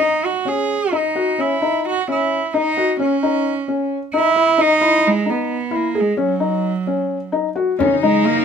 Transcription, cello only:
Already playing: D#4
0.25 F#4
0.48 G#4
0.95 D#4
1.40 E4
1.88 F#4
2.12 E4
2.57 D#4
3.02 C#4
4.15 E4
4.61 D#4
5.07 G#3
5.30 B3
5.75 A#3
6.00 G#3
6.22 F#3
8.03 G#3
8.25 A#3

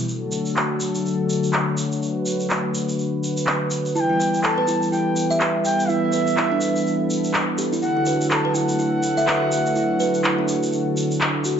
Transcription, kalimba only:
3.95 E4
4.09 E4
4.19 B4
4.44 A4
4.58 B4
4.68 E4
4.92 E4
5.30 E5
5.41 B4
5.89 E4
6.13 B4
6.37 E4
6.52 D4
7.58 G4
7.73 E4
7.83 E4
7.97 E4
8.07 B4
8.31 A4
8.45 B4
8.55 E4
8.79 E4
9.17 E5
9.27 B4
9.76 E4
10.00 B4
10.24 E4
10.39 D4
11.45 F#4

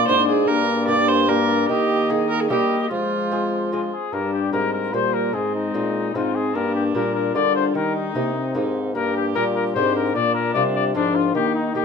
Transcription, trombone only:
Already playing: A#3
0.48 A#3
1.28 A#3
1.69 A#3
2.51 A#3
2.91 G#3
4.14 G3
4.94 G3
5.34 G#3
6.15 C4
6.54 A#3
6.95 G3
7.35 G3
8.15 A#3
8.35 C4
8.96 A#3
9.36 G3
9.77 C4
10.17 A#3
10.56 G3
10.95 F3
11.36 A#3
11.76 A#3

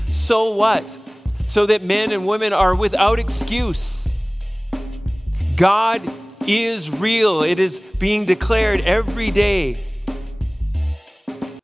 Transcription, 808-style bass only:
0.08 D2
2.60 D1
3.07 A1
3.40 D1
3.73 D1
4.06 D#1
5.27 G1
5.40 D#2
7.94 E1
8.41 A#1
8.75 G1
9.08 E1
9.27 E1
9.42 D1
10.61 G1
10.74 D2

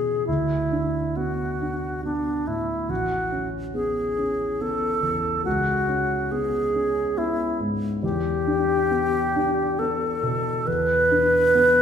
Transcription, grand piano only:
Already playing: E2 B2 B3 C#4
0.28 D2
0.72 D4
1.17 B3
1.61 D4
2.05 B3
2.48 A2
2.89 A1
3.32 C#4
3.74 B3
4.18 C#4
4.61 B3
5.02 E2
5.45 C#2
5.88 C#4
6.32 B3
6.75 C#4
7.17 B3
7.60 G#2
8.03 E2
8.47 D4
8.91 B3
9.36 D4
9.79 B3
10.23 B2
10.67 E2
11.11 D4
11.55 B3

